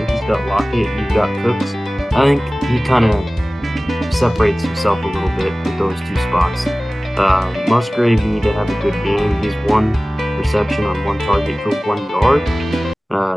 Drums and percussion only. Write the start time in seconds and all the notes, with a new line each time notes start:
0.09 kick, ride
0.34 ride
0.58 snare, ride
0.72 snare
0.84 snare, ride
1.09 kick, ride
1.35 ride
1.60 snare, ride
1.85 ride
1.98 kick, snare
2.10 kick, ride
2.36 ride
2.61 snare, ride
2.87 ride
3.12 kick, ride
3.37 kick, ride
3.63 snare
3.75 snare
3.88 snare
4.01 snare
4.11 kick, crash
4.26 snare
4.38 kick, ride
4.63 snare, ride
4.77 snare
4.88 ride
5.13 ride
5.27 kick
5.39 ride
5.65 snare, ride
5.90 ride
6.15 kick, ride
6.41 kick, ride
6.65 snare, ride
6.91 ride
7.17 ride
7.29 kick
7.42 ride
7.67 snare, ride
7.93 ride
8.17 kick, ride
8.31 snare
8.43 kick, ride
8.68 snare, ride
8.93 ride
9.18 ride
9.31 kick
9.43 ride
9.68 snare, ride
9.94 kick, ride
10.19 ride
10.44 kick, ride
10.70 snare, ride
10.95 ride
11.08 snare
11.20 ride
11.33 kick
11.46 ride
11.71 snare, ride
11.97 ride
12.22 kick, ride
12.47 kick, ride
12.72 snare, ride